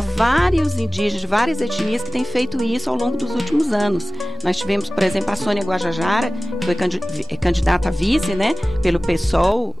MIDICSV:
0, 0, Header, 1, 5, 480
1, 0, Start_track
1, 0, Key_signature, 2, "minor"
1, 0, Tempo, 402685
1, 1169, Time_signature, 4, 2, 24, 8
1, 11347, End_track
2, 0, Start_track
2, 0, Title_t, "Synth pluck"
2, 0, Program_c, 0, 84
2, 93, Note_on_c, 0, 71, 72
2, 192, Note_off_c, 0, 71, 0
2, 210, Note_on_c, 0, 71, 90
2, 661, Note_off_c, 0, 71, 0
2, 686, Note_on_c, 0, 74, 94
2, 893, Note_off_c, 0, 74, 0
2, 1174, Note_on_c, 0, 73, 105
2, 1623, Note_off_c, 0, 73, 0
2, 1644, Note_on_c, 0, 71, 80
2, 1992, Note_off_c, 0, 71, 0
2, 2021, Note_on_c, 0, 74, 75
2, 2116, Note_off_c, 0, 74, 0
2, 2130, Note_on_c, 0, 74, 95
2, 2335, Note_off_c, 0, 74, 0
2, 2374, Note_on_c, 0, 71, 82
2, 2578, Note_off_c, 0, 71, 0
2, 2605, Note_on_c, 0, 69, 88
2, 2812, Note_off_c, 0, 69, 0
2, 3090, Note_on_c, 0, 70, 88
2, 3541, Note_off_c, 0, 70, 0
2, 3570, Note_on_c, 0, 73, 81
2, 3915, Note_off_c, 0, 73, 0
2, 3930, Note_on_c, 0, 70, 82
2, 4030, Note_off_c, 0, 70, 0
2, 4047, Note_on_c, 0, 70, 92
2, 4500, Note_off_c, 0, 70, 0
2, 4527, Note_on_c, 0, 66, 80
2, 4734, Note_off_c, 0, 66, 0
2, 5005, Note_on_c, 0, 73, 110
2, 5459, Note_off_c, 0, 73, 0
2, 5492, Note_on_c, 0, 71, 93
2, 5836, Note_off_c, 0, 71, 0
2, 5852, Note_on_c, 0, 74, 80
2, 5951, Note_off_c, 0, 74, 0
2, 5966, Note_on_c, 0, 74, 90
2, 6173, Note_off_c, 0, 74, 0
2, 6207, Note_on_c, 0, 71, 77
2, 6414, Note_off_c, 0, 71, 0
2, 6454, Note_on_c, 0, 69, 86
2, 6657, Note_off_c, 0, 69, 0
2, 6920, Note_on_c, 0, 71, 117
2, 7376, Note_off_c, 0, 71, 0
2, 7408, Note_on_c, 0, 74, 86
2, 7754, Note_off_c, 0, 74, 0
2, 7773, Note_on_c, 0, 71, 75
2, 7871, Note_off_c, 0, 71, 0
2, 7890, Note_on_c, 0, 71, 89
2, 8341, Note_off_c, 0, 71, 0
2, 8366, Note_on_c, 0, 74, 91
2, 8573, Note_off_c, 0, 74, 0
2, 8854, Note_on_c, 0, 73, 98
2, 9303, Note_off_c, 0, 73, 0
2, 9323, Note_on_c, 0, 71, 80
2, 9672, Note_off_c, 0, 71, 0
2, 9700, Note_on_c, 0, 74, 76
2, 9795, Note_off_c, 0, 74, 0
2, 9809, Note_on_c, 0, 74, 94
2, 10015, Note_off_c, 0, 74, 0
2, 10053, Note_on_c, 0, 71, 82
2, 10257, Note_off_c, 0, 71, 0
2, 10284, Note_on_c, 0, 69, 86
2, 10492, Note_off_c, 0, 69, 0
2, 10769, Note_on_c, 0, 70, 88
2, 11221, Note_off_c, 0, 70, 0
2, 11250, Note_on_c, 0, 73, 83
2, 11347, Note_off_c, 0, 73, 0
2, 11347, End_track
3, 0, Start_track
3, 0, Title_t, "Analog synth pad"
3, 0, Program_c, 1, 89
3, 1170, Note_on_c, 1, 55, 89
3, 1170, Note_on_c, 1, 62, 80
3, 1170, Note_on_c, 1, 66, 82
3, 1170, Note_on_c, 1, 71, 98
3, 3071, Note_off_c, 1, 55, 0
3, 3071, Note_off_c, 1, 62, 0
3, 3071, Note_off_c, 1, 71, 0
3, 3090, Note_on_c, 1, 58, 87
3, 3090, Note_on_c, 1, 61, 81
3, 4971, Note_off_c, 1, 66, 0
3, 4991, Note_off_c, 1, 58, 0
3, 4991, Note_off_c, 1, 61, 0
3, 5009, Note_on_c, 1, 57, 89
3, 5009, Note_on_c, 1, 59, 83
3, 5009, Note_on_c, 1, 62, 98
3, 8811, Note_off_c, 1, 57, 0
3, 8811, Note_off_c, 1, 59, 0
3, 8811, Note_off_c, 1, 62, 0
3, 8849, Note_on_c, 1, 55, 90
3, 8849, Note_on_c, 1, 71, 97
3, 8850, Note_on_c, 1, 62, 82
3, 8850, Note_on_c, 1, 66, 80
3, 10750, Note_off_c, 1, 55, 0
3, 10750, Note_off_c, 1, 71, 0
3, 10751, Note_off_c, 1, 62, 0
3, 10751, Note_off_c, 1, 66, 0
3, 10770, Note_on_c, 1, 61, 80
3, 10770, Note_on_c, 1, 66, 99
3, 10771, Note_on_c, 1, 58, 86
3, 11347, Note_off_c, 1, 58, 0
3, 11347, Note_off_c, 1, 61, 0
3, 11347, Note_off_c, 1, 66, 0
3, 11347, End_track
4, 0, Start_track
4, 0, Title_t, "808-style bass"
4, 0, Program_c, 2, 38
4, 0, Note_on_c, 2, 35, 100
4, 412, Note_off_c, 2, 35, 0
4, 450, Note_on_c, 2, 42, 102
4, 1141, Note_off_c, 2, 42, 0
4, 8850, Note_on_c, 2, 31, 112
4, 9080, Note_off_c, 2, 31, 0
4, 9091, Note_on_c, 2, 31, 105
4, 9782, Note_off_c, 2, 31, 0
4, 10290, Note_on_c, 2, 31, 105
4, 10751, Note_off_c, 2, 31, 0
4, 11011, Note_on_c, 2, 30, 104
4, 11347, Note_off_c, 2, 30, 0
4, 11347, End_track
5, 0, Start_track
5, 0, Title_t, "Drums"
5, 210, Note_on_c, 9, 38, 125
5, 210, Note_on_c, 9, 42, 77
5, 329, Note_off_c, 9, 38, 0
5, 329, Note_off_c, 9, 42, 0
5, 450, Note_on_c, 9, 36, 91
5, 450, Note_on_c, 9, 42, 78
5, 569, Note_off_c, 9, 36, 0
5, 569, Note_off_c, 9, 42, 0
5, 690, Note_on_c, 9, 42, 46
5, 770, Note_off_c, 9, 42, 0
5, 770, Note_on_c, 9, 42, 62
5, 850, Note_off_c, 9, 42, 0
5, 850, Note_on_c, 9, 42, 80
5, 930, Note_off_c, 9, 42, 0
5, 930, Note_on_c, 9, 42, 77
5, 1049, Note_off_c, 9, 42, 0
5, 1170, Note_on_c, 9, 42, 69
5, 1289, Note_off_c, 9, 42, 0
5, 1410, Note_on_c, 9, 42, 75
5, 1529, Note_off_c, 9, 42, 0
5, 1650, Note_on_c, 9, 42, 89
5, 1769, Note_off_c, 9, 42, 0
5, 1890, Note_on_c, 9, 42, 78
5, 2009, Note_off_c, 9, 42, 0
5, 2130, Note_on_c, 9, 38, 116
5, 2130, Note_on_c, 9, 42, 78
5, 2249, Note_off_c, 9, 38, 0
5, 2249, Note_off_c, 9, 42, 0
5, 2370, Note_on_c, 9, 42, 80
5, 2450, Note_off_c, 9, 42, 0
5, 2450, Note_on_c, 9, 42, 65
5, 2530, Note_off_c, 9, 42, 0
5, 2530, Note_on_c, 9, 42, 47
5, 2609, Note_off_c, 9, 42, 0
5, 2609, Note_on_c, 9, 42, 77
5, 2728, Note_off_c, 9, 42, 0
5, 2849, Note_on_c, 9, 42, 76
5, 2969, Note_off_c, 9, 42, 0
5, 3089, Note_on_c, 9, 42, 70
5, 3209, Note_off_c, 9, 42, 0
5, 3329, Note_on_c, 9, 42, 77
5, 3449, Note_off_c, 9, 42, 0
5, 3569, Note_on_c, 9, 42, 89
5, 3689, Note_off_c, 9, 42, 0
5, 3809, Note_on_c, 9, 42, 76
5, 3928, Note_off_c, 9, 42, 0
5, 4049, Note_on_c, 9, 38, 124
5, 4049, Note_on_c, 9, 42, 76
5, 4169, Note_off_c, 9, 38, 0
5, 4169, Note_off_c, 9, 42, 0
5, 4290, Note_on_c, 9, 42, 82
5, 4409, Note_off_c, 9, 42, 0
5, 4530, Note_on_c, 9, 42, 75
5, 4649, Note_off_c, 9, 42, 0
5, 4770, Note_on_c, 9, 42, 77
5, 4889, Note_off_c, 9, 42, 0
5, 5010, Note_on_c, 9, 42, 71
5, 5129, Note_off_c, 9, 42, 0
5, 5250, Note_on_c, 9, 42, 77
5, 5369, Note_off_c, 9, 42, 0
5, 5490, Note_on_c, 9, 42, 87
5, 5609, Note_off_c, 9, 42, 0
5, 5730, Note_on_c, 9, 42, 76
5, 5849, Note_off_c, 9, 42, 0
5, 5970, Note_on_c, 9, 38, 123
5, 5970, Note_on_c, 9, 42, 79
5, 6089, Note_off_c, 9, 38, 0
5, 6089, Note_off_c, 9, 42, 0
5, 6210, Note_on_c, 9, 42, 84
5, 6290, Note_off_c, 9, 42, 0
5, 6290, Note_on_c, 9, 42, 67
5, 6370, Note_off_c, 9, 42, 0
5, 6370, Note_on_c, 9, 42, 48
5, 6450, Note_off_c, 9, 42, 0
5, 6450, Note_on_c, 9, 42, 77
5, 6569, Note_off_c, 9, 42, 0
5, 6690, Note_on_c, 9, 42, 79
5, 6809, Note_off_c, 9, 42, 0
5, 6930, Note_on_c, 9, 42, 70
5, 7049, Note_off_c, 9, 42, 0
5, 7170, Note_on_c, 9, 42, 81
5, 7289, Note_off_c, 9, 42, 0
5, 7410, Note_on_c, 9, 42, 88
5, 7529, Note_off_c, 9, 42, 0
5, 7650, Note_on_c, 9, 42, 77
5, 7769, Note_off_c, 9, 42, 0
5, 7890, Note_on_c, 9, 38, 122
5, 7890, Note_on_c, 9, 42, 80
5, 8009, Note_off_c, 9, 38, 0
5, 8009, Note_off_c, 9, 42, 0
5, 8130, Note_on_c, 9, 42, 78
5, 8250, Note_off_c, 9, 42, 0
5, 8370, Note_on_c, 9, 42, 47
5, 8450, Note_off_c, 9, 42, 0
5, 8450, Note_on_c, 9, 42, 62
5, 8530, Note_off_c, 9, 42, 0
5, 8530, Note_on_c, 9, 42, 85
5, 8610, Note_off_c, 9, 42, 0
5, 8610, Note_on_c, 9, 42, 75
5, 8729, Note_off_c, 9, 42, 0
5, 8850, Note_on_c, 9, 36, 117
5, 8850, Note_on_c, 9, 42, 70
5, 8969, Note_off_c, 9, 36, 0
5, 8969, Note_off_c, 9, 42, 0
5, 9090, Note_on_c, 9, 42, 77
5, 9091, Note_on_c, 9, 36, 82
5, 9210, Note_off_c, 9, 36, 0
5, 9210, Note_off_c, 9, 42, 0
5, 9330, Note_on_c, 9, 42, 89
5, 9449, Note_off_c, 9, 42, 0
5, 9570, Note_on_c, 9, 42, 77
5, 9689, Note_off_c, 9, 42, 0
5, 9810, Note_on_c, 9, 38, 122
5, 9810, Note_on_c, 9, 42, 77
5, 9929, Note_off_c, 9, 38, 0
5, 9929, Note_off_c, 9, 42, 0
5, 10050, Note_on_c, 9, 42, 80
5, 10130, Note_off_c, 9, 42, 0
5, 10130, Note_on_c, 9, 42, 64
5, 10210, Note_off_c, 9, 42, 0
5, 10210, Note_on_c, 9, 42, 47
5, 10290, Note_off_c, 9, 42, 0
5, 10290, Note_on_c, 9, 36, 96
5, 10290, Note_on_c, 9, 42, 77
5, 10409, Note_off_c, 9, 42, 0
5, 10410, Note_off_c, 9, 36, 0
5, 10530, Note_on_c, 9, 42, 77
5, 10649, Note_off_c, 9, 42, 0
5, 10770, Note_on_c, 9, 42, 73
5, 10889, Note_off_c, 9, 42, 0
5, 11010, Note_on_c, 9, 42, 78
5, 11011, Note_on_c, 9, 36, 81
5, 11129, Note_off_c, 9, 42, 0
5, 11130, Note_off_c, 9, 36, 0
5, 11250, Note_on_c, 9, 42, 90
5, 11347, Note_off_c, 9, 42, 0
5, 11347, End_track
0, 0, End_of_file